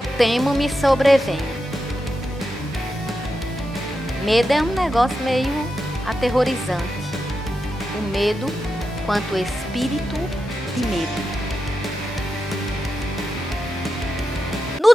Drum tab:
CC |--------|--------|--------|--------|
HH |o-o-o-o-|o-o-o-o-|o-o-o-o-|o-o-o-o-|
SD |--o---o-|--o---o-|--o---o-|--o---o-|
BD |o--ooo--|o--ooo--|o--ooo--|o--ooo--|

CC |--------|--------|--------|--------|
HH |o-o-o-o-|o-o-o-o-|o-o-o-o-|o-o-o---|
SD |--o---o-|--o---o-|--o---o-|--o---oo|
BD |o--ooo--|o--ooo--|o--ooo--|o--ooo--|

CC |x-------|--------|--------|
HH |--o-o-o-|o-o-o-o-|o-o-o-o-|
SD |--o---o-|--o---o-|--o---o-|
BD |o--ooo--|o--ooo--|o--ooo--|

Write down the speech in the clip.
temo me sobrevém. Medo é um negócio meio aterrorizante. O medo quanto espírito de medo. No